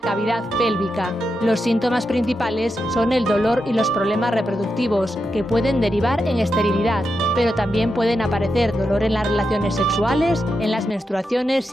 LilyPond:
<<
  \new Staff \with { instrumentName = "Mandolin" } { \time 4/4 \key bes \major \tempo 4 = 88 bes'8. d''8. c''16 bes'4.~ bes'16 r8 | c''8. ees''8. d''2 r8 | r4. c''8. d''16 d''16 bes'8. r8 | r4. c''8. d''16 d''16 bes'8. r8 | }
  \new Staff \with { instrumentName = "Nylon-string guitar" } { \time 4/4 \key bes \major << { <f d'>8. <f a d'>8. <f a d'>8 <f d'>8. <f d'>8. <f a d'>8 | <ees aes c'>8 r16 <ees aes c'>8. <ees aes c'>8 <f aes d'>8. <f aes d'>8. <f aes d'>8 | <f a d'>8 r16 <f a d'>16 <f a d'>16 r16 <f a d'>16 <f a d'>8. <f a d'>8 r16 <f a d'>8. | <c' ees' aes'>8 r16 <c' ees' aes'>8. <c' ees' aes'>16 r16 <aes d' f'>8. <aes d' f'>8 <aes d' f'>8 <g d' f'>16 | } \\ { bes,4 f,4 bes,4 f,4 | f,4 c4 bes,4 f,4 | bes,4 f,4 bes,4 f,4 | f4 c4 bes,4 f4 | } >> }
  \new Staff \with { instrumentName = "Fingered electric bass" } { \clef bass \time 4/4 \key bes \major r1 | r1 | bes,,8. f,16 f,4 f,4 bes,,8 r8 | f,,8. c,16 c,4 bes,,4 bes,,8 r8 | }
>>